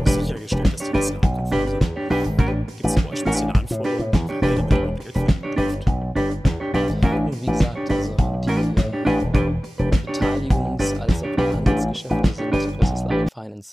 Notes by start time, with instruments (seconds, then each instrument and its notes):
0.06 slap bass E1, clean electric guitar D4 G4 B4, kick, closed hi-hat
0.22 muted clean electric guitar stroke
0.36 muted clean electric guitar stroke, open hi-hat
0.51 slap bass E1, clean electric guitar D4 G4 B4, closed hi-hat
0.65 muted clean electric guitar stroke, kick, snare, closed hi-hat
0.80 clean electric guitar D4 G4 C#5
0.93 slap bass G1, clean electric guitar D4 G4 B4, open hi-hat
1.10 muted clean electric guitar stroke, closed hi-hat
1.23 slap bass B1, muted clean electric guitar stroke, kick, closed hi-hat
1.39 muted clean electric guitar stroke
1.52 slap bass G1, clean electric guitar D4 G4 B4, open hi-hat
1.66 clean electric guitar D4 G4 B4, closed hi-hat
1.81 slap bass E2, muted clean electric guitar stroke, kick, snare, closed hi-hat
1.96 clean electric guitar D4 G4 C#5
2.10 slap bass B1, clean electric guitar D4 G4 B4, open hi-hat
2.24 slap bass G#1, muted clean electric guitar stroke, closed hi-hat
2.39 slap bass A1, clean electric guitar D4 G4 B4, kick, closed hi-hat
2.54 muted clean electric guitar stroke
2.68 muted clean electric guitar stroke, open hi-hat
2.83 slap bass A1, clean electric guitar D4 G4 B4, closed hi-hat
2.96 muted clean electric guitar stroke, kick, snare, closed hi-hat
3.12 clean electric guitar D4 G4 C#5
3.25 slap bass A1, clean electric guitar D4 G4 B4, open hi-hat
3.41 muted clean electric guitar stroke, closed hi-hat
3.55 muted clean electric guitar stroke, kick, closed hi-hat
3.71 slap bass A2, muted clean electric guitar stroke
3.84 clean electric guitar D4 G4 B4, open hi-hat
3.99 slap bass A2, muted clean electric guitar stroke, closed hi-hat
4.13 slap bass E2, muted clean electric guitar stroke, kick, snare, closed hi-hat
4.29 clean electric guitar D4 G4 C#5
4.42 slap bass E1, clean electric guitar D4 G4 B4, open hi-hat
4.57 slap bass D#1, muted clean electric guitar stroke, closed hi-hat
4.71 slap bass E1, clean electric guitar D4 G4 B4, kick, closed hi-hat
4.86 muted clean electric guitar stroke
5.00 muted clean electric guitar stroke, open hi-hat
5.15 slap bass E1, clean electric guitar D4 G4 B4, closed hi-hat
5.28 muted clean electric guitar stroke, kick, snare, closed hi-hat
5.43 clean electric guitar D4 G4 C#5
5.56 slap bass G1, clean electric guitar D4 G4 B4, open hi-hat
5.72 muted clean electric guitar stroke, closed hi-hat
5.87 slap bass B1, muted clean electric guitar stroke, kick, closed hi-hat
6.02 muted clean electric guitar stroke
6.15 slap bass G1, clean electric guitar D4 G4 B4, open hi-hat
6.31 muted clean electric guitar stroke, closed hi-hat
6.44 slap bass E2, muted clean electric guitar stroke, kick, snare, closed hi-hat
6.60 clean electric guitar D4 G4 C#5
6.74 slap bass B1, clean electric guitar D4 G4 B4, open hi-hat
6.88 slap bass G#1, muted clean electric guitar stroke, closed hi-hat
7.02 slap bass A1, clean electric guitar D4 G4 B4, kick, closed hi-hat
7.19 muted clean electric guitar stroke
7.32 muted clean electric guitar stroke, open hi-hat
7.47 slap bass A1, clean electric guitar D4 G4 B4, closed hi-hat
7.60 kick, snare, closed hi-hat
7.76 clean electric guitar D4 G4 C#5
7.89 slap bass G1, clean electric guitar D4 G4 B4, open hi-hat
8.04 muted clean electric guitar stroke, closed hi-hat
8.18 slap bass B1, muted clean electric guitar stroke, kick, closed hi-hat
8.34 muted clean electric guitar stroke
8.47 slap bass A1, clean electric guitar D4 G4 B4, open hi-hat
8.63 muted clean electric guitar stroke, closed hi-hat
8.77 slap bass A2, muted clean electric guitar stroke, kick, snare, closed hi-hat
8.93 clean electric guitar D4 G4 C#5
9.05 slap bass A1, clean electric guitar D4 G4 B4, open hi-hat
9.20 slap bass D#1, muted clean electric guitar stroke, closed hi-hat
9.34 slap bass E1, clean electric guitar D4 G4 B4, kick, closed hi-hat
9.50 muted clean electric guitar stroke
9.63 muted clean electric guitar stroke, open hi-hat
9.78 slap bass E1, clean electric guitar D4 G4 B4, closed hi-hat
9.92 muted clean electric guitar stroke, kick, snare, closed hi-hat
10.07 clean electric guitar D4 G4 C#5
10.21 slap bass G1, clean electric guitar D4 G4 B4, open hi-hat
10.37 muted clean electric guitar stroke, closed hi-hat
10.50 slap bass B1, muted clean electric guitar stroke, kick, closed hi-hat
10.65 muted clean electric guitar stroke
10.79 slap bass G1, clean electric guitar D4 G4 B4, open hi-hat
10.95 muted clean electric guitar stroke, closed hi-hat
11.08 slap bass E2, muted clean electric guitar stroke, kick, snare, closed hi-hat
11.23 clean electric guitar D4 G4 C#5
11.37 slap bass B1, clean electric guitar D4 G4 B4, open hi-hat
11.52 slap bass G#1, muted clean electric guitar stroke, closed hi-hat
11.66 slap bass A1, clean electric guitar D4 G4 B4, kick, closed hi-hat
11.81 muted clean electric guitar stroke
11.95 muted clean electric guitar stroke, open hi-hat
12.10 slap bass A1, clean electric guitar D4 G4 B4, closed hi-hat
12.24 muted clean electric guitar stroke, kick, snare, closed hi-hat
12.38 clean electric guitar D4 G4 C#5
12.52 slap bass G1, clean electric guitar D4 G4 B4, open hi-hat
12.67 muted clean electric guitar stroke, closed hi-hat
12.80 slap bass B1, muted clean electric guitar stroke, kick, snare
12.95 muted clean electric guitar stroke
13.10 slap bass A1, clean electric guitar D4 G4 B4
13.25 muted clean electric guitar stroke